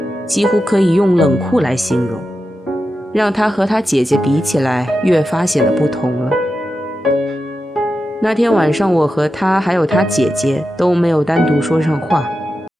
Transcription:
upright piano
Already playing: G#2 G#3 B3 D#4 G#4 C#5 D#5
0.44 B4
1.18 F#2 C#5
1.90 A#4
2.66 C#4 F#4
4.12 G#2 G#4
4.88 D#5
5.60 G#3 B3 D#4 C#5
6.31 B4
7.05 C#3 C#5
7.76 G#4
8.50 G#3 C#4 E4
9.91 G#2 D#5
11.36 G#3 B3 D#4 F#5
12.10 G#5

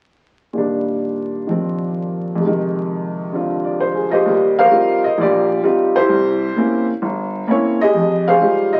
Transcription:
upright piano
0.53 A#2 D#3 G3
0.58 D4
1.47 D#3 F3 C4
2.35 F2 C3
2.43 D#3 G#3
3.32 D3 C4 F4
3.65 D5
3.80 C5
3.94 G#4
4.10 F4 G4 C5 D#5
4.25 D#2 G3
4.59 A#4 C5 F5
4.70 G3 C4 D#4 F4
5.04 D#5
5.18 A#1 D5
5.22 F4 G4
5.63 G3 C4 D#4 F4
5.96 E4 G4 C5
6.09 C2
6.56 A#3 C4 C#4 E4
7.02 G1
7.47 A#3 C4 C#4 E4 C#5
7.81 G4 G#4 D#5
7.95 F2
8.28 G#4 C5 F5
8.41 G3 G#3 D#4 F4
8.73 D#5

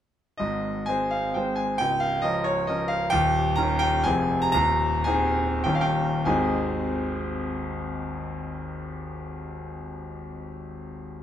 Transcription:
grand piano
0.38 G#1 G#2 D#5
0.86 G#3 C4 C5 G#5
1.11 F5
1.34 G#3 C4 C5 G5
1.56 G#5
1.78 C#1 C#2 G5
2.00 F5
2.22 F3 C#4 A#4 D#5
2.44 C#5
2.67 F3 C#4 A#4 D#5
2.88 F5
3.10 D#1 D#2 G5
3.56 D#3 C#4 A#4 A#5
3.79 G5
4.04 F1 F2 C3 C4 G#4 G#5
4.42 A#5
4.52 D#1 D#2 A#5
5.04 D#3 C4 G#4 G#5
5.64 D#1 D#2 D#3 C#4 A#4 G5
5.75 F5
5.81 G5
6.25 G#1 D#2 G#3 C4 D#4 G#4 G#5

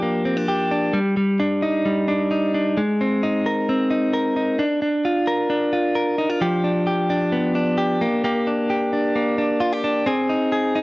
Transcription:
clean electric guitar
Already playing: F3 D4 G4
0.02 A#3
0.25 C4
0.37 D4
0.48 G4
0.71 D4
0.93 G3
1.17 G3
1.40 D4
1.62 D#4
1.85 G3
2.08 D4
2.31 D#4
2.54 D4
2.77 G#3
3.01 C4
3.23 D#4
3.46 A#4
3.69 C4
3.90 D#4
4.13 A#4
4.36 D#4
4.59 D4
4.82 D4
5.05 F4
5.27 A#4
5.50 D4
5.73 F4
5.95 A#4
6.18 D#4
6.30 F4
6.41 F3 G4
6.64 D4
6.87 G4
7.10 D4
7.32 B3
7.55 D4
7.78 G4
8.01 A#3
8.24 A#3 G4
8.47 D4
8.70 G4
8.93 D4
9.16 A#3
9.38 D4
9.61 F4
9.73 G4
9.84 D4
10.06 C4 G#4
10.29 D#4
10.52 G#4
10.76 D#4

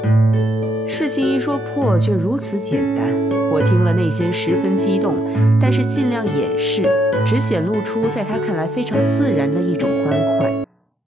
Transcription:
steel-string acoustic guitar
Already playing: A4
0.03 A2
0.33 A4
0.62 D5
0.93 A4
1.22 F#4
1.52 D5
1.81 A2
2.42 A4
2.72 C#4 A4
3.02 E4
3.31 C#5
3.60 A2 B4
4.20 A4
4.48 C#4 A4
4.78 E4
5.35 A2
5.66 F#4
5.96 A4
6.26 D4 A4
6.84 C#5
7.12 A2 B4
7.74 A4
8.03 D3 A4
8.32 F#4
8.92 A2 C#4 E4 A4 C#5
9.22 E4
9.52 A4
9.80 C#4 C#5
10.11 E5
10.41 C#5

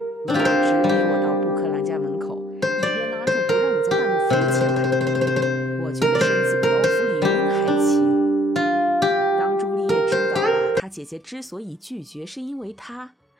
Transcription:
guzheng
Already playing: A#4
0.28 C4 D4
0.34 F4 G4
0.39 A#4
0.45 C5
0.84 G3
0.89 G4
2.62 C5
2.83 D5
3.27 C5
3.49 A#4
3.91 G4
4.30 C3 C5
4.41 C5
4.48 C5
4.55 C5
4.61 C5
4.69 C5
4.76 C5
4.84 C5
4.92 C5
5.01 C5
5.07 C5
5.15 C5
5.21 C5
5.27 C5
5.36 C5
5.42 C5
6.02 A#4
6.15 D5
6.21 C5
6.63 A#4
6.84 C5
7.22 G3 G4
7.68 D4
8.56 F4
9.02 G4
9.89 A#4
10.12 C5
10.35 A#4
10.77 C5

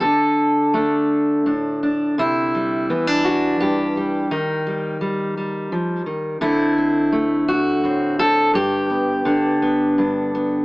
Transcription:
steel-string acoustic guitar
0.00 D3 A4
0.74 A3 D4
1.46 A2 D4
1.83 D4
2.18 C3 E4
2.55 G3
2.90 E3 B3
3.07 D4
3.25 F#4
3.60 G2 G4
3.97 G3
4.31 D#3 D#4
4.67 G3
5.01 G3
5.37 G3
5.72 F3
6.06 D#3
6.41 D3 A3 C4 E4
6.78 C4
7.12 A3
7.48 F#4
7.84 A2 C4
8.19 A4
8.54 G2 G4
8.90 B3
9.25 D3 D4
9.62 B3
9.98 G2 D4
10.35 B3

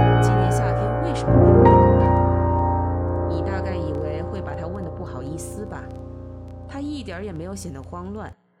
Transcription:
grand piano
Already playing: A#1 D#3 A#3 C4 G#4 F#5 G#5
1.27 A#1
1.34 F2
1.41 F3
1.47 G3
1.54 A#3
1.61 C4
1.65 A#5

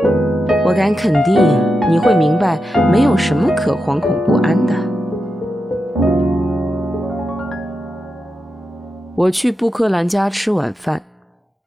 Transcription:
grand piano
Already playing: A#4
0.02 F2 D#3 G#3 B3 D#4 G#4 B4
0.49 G#4 B4 D#5
1.15 F5
1.35 A#2 G#3 B3 D4 F#4 B4 D5 F#5
1.82 G#5
2.03 B4 D5 F#5
2.74 F2 D#3 G#3 B3 G#4 B4 F5
3.48 D#5
4.02 F4 G#4 D5
4.28 A#2 F#3 G#3 B3 D4
5.12 G#4
5.41 A#4
5.71 B4
5.95 D#2 C#3
6.02 F#3 D#5
6.07 F4
6.94 G#4
7.02 C#5
7.10 F5
7.19 G#5
7.28 C#6
7.39 F6
7.51 G#6

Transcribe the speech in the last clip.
我敢肯定你会明白，没有什么可惶恐不安的。我去布克兰家吃晚饭。